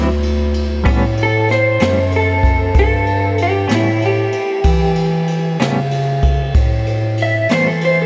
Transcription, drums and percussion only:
0.23 ride medium
0.54 ride medium
0.86 kick loud
0.86 ride medium
1.17 ride medium
1.49 snare soft
1.49 ride medium
1.80 snare loud
1.80 ride medium
2.12 ride medium
2.43 kick medium
2.43 ride medium
2.75 kick loud
2.75 ride medium
3.07 ride medium
3.38 ride medium
3.69 snare loud
3.69 ride medium
4.02 ride medium
4.32 ride medium
4.64 kick loud
4.64 ride medium
4.95 ride medium
5.27 ride medium
5.59 snare loud
5.59 ride medium
5.91 ride medium
6.23 kick medium
6.23 ride medium
6.55 kick loud
6.55 ride medium
6.87 ride medium
7.18 ride medium
7.49 snare loud
7.49 ride medium
7.81 ride medium

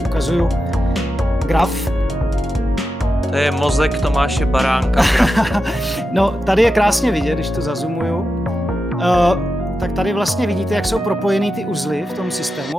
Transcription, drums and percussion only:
0.05 kick loud
0.05 closed hi-hat medium
0.16 cross-stick loud
0.28 closed hi-hat medium
0.39 kick medium
0.51 closed hi-hat medium
0.73 kick medium
0.73 closed hi-hat medium
0.96 snare loud
0.96 clap medium
0.96 closed hi-hat medium
1.19 kick loud
1.19 closed hi-hat medium
1.41 kick medium
1.41 closed hi-hat medium
1.64 closed hi-hat soft
1.64 open hi-hat medium
1.72 closed hi-hat medium
1.79 closed hi-hat medium
1.87 kick loud
1.87 closed hi-hat medium
2.10 closed hi-hat loud
2.21 kick medium
2.32 closed hi-hat medium
2.38 closed hi-hat medium
2.44 closed hi-hat medium
2.49 closed hi-hat medium
2.55 kick medium
2.55 closed hi-hat medium
2.78 snare loud
2.78 clap medium
2.78 closed hi-hat medium
3.01 kick loud
3.01 closed hi-hat medium
3.23 closed hi-hat medium
3.46 closed hi-hat soft
3.52 closed hi-hat soft
3.57 closed hi-hat medium
3.63 closed hi-hat medium
3.69 kick loud
3.69 closed hi-hat medium
3.80 cross-stick loud
3.91 closed hi-hat medium
3.99 kick medium
3.99 closed hi-hat medium
4.07 closed hi-hat medium
4.14 closed hi-hat medium
4.37 kick medium
4.37 closed hi-hat medium
4.59 snare loud
4.59 clap medium
4.59 closed hi-hat medium
4.82 kick loud
4.82 closed hi-hat medium
5.05 kick medium
5.05 closed hi-hat medium
5.28 closed hi-hat soft
5.28 open hi-hat medium
5.39 closed hi-hat medium

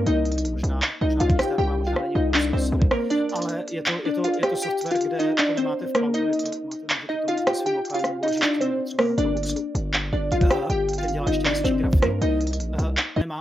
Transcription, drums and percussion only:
0.07 closed hi-hat medium
0.25 closed hi-hat soft
0.32 closed hi-hat medium
0.38 closed hi-hat medium
0.45 closed hi-hat medium
0.64 closed hi-hat medium
0.82 clap loud
0.82 closed hi-hat medium
1.20 closed hi-hat medium
1.30 kick medium
1.30 closed hi-hat soft
1.39 cross-stick loud
1.39 closed hi-hat medium
1.96 cross-stick medium
2.34 clap loud
2.82 kick medium
2.91 cross-stick loud
3.10 closed hi-hat medium
3.29 closed hi-hat soft
3.36 closed hi-hat medium
3.42 closed hi-hat medium
3.49 closed hi-hat medium
3.68 closed hi-hat medium
3.86 clap loud
3.86 closed hi-hat medium
4.24 closed hi-hat medium
4.34 closed hi-hat soft
4.43 cross-stick medium
4.43 closed hi-hat medium
4.62 closed hi-hat medium
4.81 closed hi-hat medium
4.86 closed hi-hat medium
4.91 closed hi-hat medium
4.95 closed hi-hat soft
5.01 closed hi-hat medium
5.20 closed hi-hat medium
5.38 clap loud
5.38 closed hi-hat medium
5.57 closed hi-hat medium
5.95 cross-stick medium
5.95 closed hi-hat medium
6.14 closed hi-hat medium
6.33 closed hi-hat soft
6.39 closed hi-hat medium
6.46 closed hi-hat medium
6.52 closed hi-hat medium
6.71 closed hi-hat medium
6.90 clap loud
6.90 closed hi-hat medium
7.28 closed hi-hat medium
7.37 closed hi-hat soft
7.47 cross-stick loud
7.47 closed hi-hat medium
7.66 closed hi-hat medium
7.85 closed hi-hat medium
7.90 closed hi-hat medium
7.94 closed hi-hat medium
7.99 closed hi-hat medium
8.04 cross-stick medium
8.04 closed hi-hat medium
8.23 closed hi-hat soft
8.28 closed hi-hat medium
8.32 closed hi-hat medium
8.37 closed hi-hat medium
8.42 clap loud
8.61 closed hi-hat medium
8.99 cross-stick loud
8.99 open hi-hat medium
9.18 closed hi-hat medium
9.37 closed hi-hat soft
9.43 closed hi-hat medium
9.49 closed hi-hat medium
9.56 closed hi-hat medium
9.75 closed hi-hat medium
9.94 clap loud
9.94 closed hi-hat medium
10.32 closed hi-hat medium
10.41 kick medium
10.41 closed hi-hat soft
10.50 cross-stick loud
10.50 closed hi-hat medium
10.70 closed hi-hat medium
10.89 closed hi-hat medium
10.93 closed hi-hat medium
10.98 closed hi-hat medium
11.03 closed hi-hat soft
11.08 closed hi-hat medium
11.27 closed hi-hat medium
11.46 clap loud
11.46 closed hi-hat medium
11.65 closed hi-hat medium
11.93 kick medium
12.02 cross-stick loud
12.02 closed hi-hat medium
12.22 closed hi-hat medium
12.41 closed hi-hat soft
12.47 closed hi-hat medium
12.53 closed hi-hat medium
12.60 closed hi-hat medium
12.79 closed hi-hat medium
12.97 clap loud
12.97 closed hi-hat medium

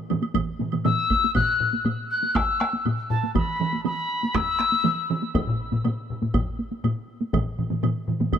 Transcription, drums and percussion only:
0.10 taiko low-mid loud
0.10 taiko mid medium
0.10 taiko high medium
0.10 high woodblock soft
0.23 taiko high medium
0.23 high woodblock soft
0.34 taiko medium
0.34 taiko low-mid medium
0.34 taiko mid medium
0.34 taiko high medium
0.34 high woodblock medium
0.60 taiko low-mid medium
0.60 taiko mid medium
0.60 taiko high medium
0.72 taiko low-mid medium
0.72 taiko mid medium
0.72 taiko high soft
0.72 high woodblock soft
0.85 taiko low-mid loud
0.85 taiko mid loud
0.85 taiko high medium
0.85 high woodblock soft
1.10 taiko medium
1.10 taiko high medium
1.10 high woodblock soft
1.24 taiko high medium
1.35 taiko medium
1.35 taiko low-mid medium
1.35 taiko high medium
1.35 high woodblock soft
1.60 taiko low-mid medium
1.73 taiko high soft
1.85 taiko low-mid medium
1.85 taiko high medium
1.85 high woodblock soft
2.23 taiko high soft
2.35 taiko rim medium
2.35 taiko medium
2.35 taiko high medium
2.35 high woodblock soft
2.60 taiko rim medium
2.60 taiko high soft
2.73 taiko high soft
2.85 taiko low-mid medium
2.85 taiko high medium
2.85 high woodblock soft
3.10 taiko low-mid medium
3.23 taiko high medium
3.35 taiko medium
3.35 taiko mid medium
3.35 taiko high medium
3.35 high woodblock soft
3.60 taiko mid medium
3.73 taiko high soft
3.85 taiko mid medium
3.85 taiko high medium
3.85 high woodblock soft
4.23 taiko high medium
4.35 taiko rim medium
4.35 taiko medium
4.35 taiko high medium
4.35 high woodblock soft
4.59 taiko rim medium
4.59 taiko high soft
4.72 taiko high soft
4.84 taiko mid loud
4.84 taiko high medium
4.84 high woodblock soft
5.10 taiko mid medium
5.23 taiko high soft
5.35 taiko loud
5.35 taiko high medium
5.35 high woodblock soft
5.47 taiko low-mid medium
5.72 taiko low-mid medium
5.72 taiko high soft
5.85 taiko low-mid loud
5.85 taiko high medium
5.85 high woodblock soft
6.10 taiko low-mid medium
6.22 taiko low-mid medium
6.22 taiko high soft
6.34 taiko loud
6.34 taiko low-mid medium
6.34 taiko high medium
6.34 high woodblock medium
6.59 taiko high soft
6.72 taiko high soft
6.84 taiko low-mid medium
6.84 taiko high medium
6.84 high woodblock soft
7.22 taiko high soft
7.33 taiko medium
7.33 taiko low-mid loud
7.33 taiko mid loud
7.33 taiko high medium
7.33 high woodblock medium
7.59 taiko low-mid medium
7.59 taiko mid medium
7.70 taiko low-mid medium
7.70 taiko mid medium
7.70 taiko high soft
7.83 taiko low-mid medium
7.83 taiko mid medium
7.83 taiko high medium
7.83 high woodblock soft
8.08 taiko low-mid medium
8.08 taiko mid medium
8.20 taiko low-mid medium
8.20 taiko mid medium
8.20 taiko high medium
8.32 taiko medium
8.32 taiko high medium
8.32 high woodblock medium

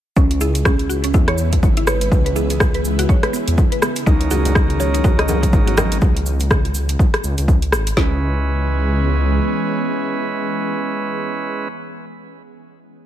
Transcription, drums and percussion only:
0.16 kick loud
0.16 cabasa soft
0.31 closed hi-hat soft
0.41 cabasa medium
0.55 closed hi-hat medium
0.55 cabasa medium
0.65 kick loud
0.65 cross-stick loud
0.65 cabasa soft
0.79 closed hi-hat soft
0.90 cabasa medium
1.04 closed hi-hat medium
1.04 cabasa medium
1.14 kick loud
1.14 cabasa soft
1.28 cross-stick medium
1.28 closed hi-hat soft
1.38 cabasa medium
1.52 kick medium
1.52 closed hi-hat medium
1.52 cabasa soft
1.63 kick loud
1.63 cabasa soft
1.77 closed hi-hat soft
1.87 cross-stick loud
1.87 cabasa medium
2.01 closed hi-hat medium
2.01 cabasa medium
2.12 kick loud
2.12 cabasa soft
2.26 closed hi-hat soft
2.36 cabasa medium
2.50 closed hi-hat medium
2.50 cabasa medium
2.60 kick loud
2.60 cross-stick loud
2.60 cabasa soft
2.74 closed hi-hat soft
2.85 cabasa loud
2.99 closed hi-hat medium
2.99 cabasa medium
3.09 kick loud
3.09 cabasa soft
3.23 cross-stick medium
3.23 closed hi-hat soft
3.33 cabasa loud
3.48 closed hi-hat medium
3.48 cabasa medium
3.58 kick loud
3.58 cabasa soft
3.72 closed hi-hat soft
3.82 cross-stick loud
3.82 cabasa medium
3.96 closed hi-hat medium
3.96 cabasa medium
4.07 kick loud
4.07 muted conga medium
4.07 cabasa soft
4.21 closed hi-hat soft
4.31 low conga medium
4.31 cabasa loud
4.45 closed hi-hat medium
4.45 muted conga soft
4.45 low conga medium
4.45 cabasa medium
4.55 kick loud
4.55 cross-stick loud
4.55 high conga medium
4.55 cabasa soft
4.70 closed hi-hat soft
4.80 muted conga medium
4.80 cabasa loud
4.95 closed hi-hat medium
4.95 cabasa medium
5.04 kick loud
5.04 high conga medium
5.04 djembe tone loud
5.04 cabasa soft
5.18 cross-stick medium
5.18 closed hi-hat soft
5.18 muted conga soft
5.28 high conga loud
5.28 djembe tone medium
5.28 low conga medium
5.28 cabasa loud
5.43 kick medium
5.43 closed hi-hat medium
5.43 cabasa medium
5.53 kick loud
5.53 low conga medium
5.53 cabasa soft
5.68 closed hi-hat soft
5.68 muted conga medium
5.77 cross-stick loud
5.77 djembe slap medium
5.77 high conga loud
5.77 djembe tone medium
5.77 cabasa medium
5.92 closed hi-hat medium
5.92 cabasa medium
6.01 kick loud
6.01 cabasa soft
6.17 closed hi-hat soft
6.26 cabasa loud
6.40 closed hi-hat medium
6.40 cabasa medium
6.50 kick loud
6.50 cross-stick loud
6.50 cabasa soft
6.65 closed hi-hat soft
6.74 cabasa loud
6.89 closed hi-hat medium
6.89 cabasa medium
6.99 kick loud
6.99 cabasa soft
7.14 cross-stick medium
7.14 closed hi-hat soft
7.24 cabasa loud
7.38 closed hi-hat medium
7.38 cabasa medium
7.48 kick loud
7.48 cabasa soft
7.62 closed hi-hat soft
7.72 cross-stick loud
7.72 cabasa medium
7.87 closed hi-hat medium
7.87 cabasa medium
7.97 kick loud
7.97 snare loud

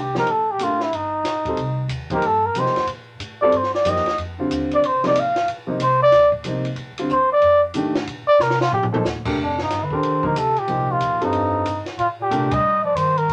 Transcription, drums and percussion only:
0.15 snare soft
0.27 ride soft
0.59 hi-hat pedal medium
0.59 ride medium
0.80 snare soft
0.93 ride medium
1.24 snare soft
1.24 hi-hat pedal medium
1.24 ride medium
1.45 kick soft
1.45 ride soft
1.57 ride medium
1.89 hi-hat pedal medium
1.89 ride medium
2.10 kick soft
2.10 ride soft
2.22 ride soft
2.55 hi-hat pedal medium
2.55 ride medium
2.66 snare soft
2.76 snare soft
2.76 ride soft
2.87 ride medium
3.20 hi-hat pedal medium
3.20 ride medium
3.52 ride soft
3.63 snare soft
3.74 snare soft
3.85 hi-hat pedal medium
3.85 ride medium
3.96 snare soft
4.06 snare soft
4.06 ride soft
4.18 ride soft
4.51 hi-hat pedal medium
4.51 ride medium
4.71 ride soft
4.84 ride medium
5.04 snare soft
5.04 ride soft
5.15 hi-hat pedal medium
5.15 ride medium
5.36 snare soft
5.36 ride soft
5.48 ride medium
5.80 hi-hat pedal medium
5.80 ride medium
6.12 snare soft
6.12 ride medium
6.32 kick soft
6.44 hi-hat pedal medium
6.44 ride medium
6.65 ride soft
6.76 ride soft
6.98 ride medium
7.09 hi-hat pedal medium
7.42 ride medium
7.74 hi-hat pedal medium
7.74 ride medium
7.95 snare medium
7.95 ride soft
8.07 ride medium
8.40 snare soft
8.40 hi-hat pedal medium
8.50 snare medium
8.61 snare medium
8.72 floor tom medium
8.83 floor tom medium
8.94 floor tom medium
9.05 snare medium
9.05 hi-hat pedal medium
9.25 kick medium
9.25 crash medium
9.58 snare soft
9.70 snare soft
9.70 hi-hat pedal medium
9.70 ride medium
9.90 kick soft
10.03 ride medium
10.23 kick soft
10.36 hi-hat pedal medium
10.36 ride medium
10.56 ride soft
10.68 ride soft
11.00 hi-hat pedal soft
11.00 ride medium
11.21 ride soft
11.33 ride soft
11.65 hi-hat pedal medium
11.65 ride medium
11.86 snare soft
11.86 ride soft
11.99 ride soft
12.31 hi-hat pedal soft
12.31 ride medium
12.51 kick medium
12.51 ride medium
12.96 hi-hat pedal soft
12.96 ride medium
13.17 ride soft
13.29 ride soft

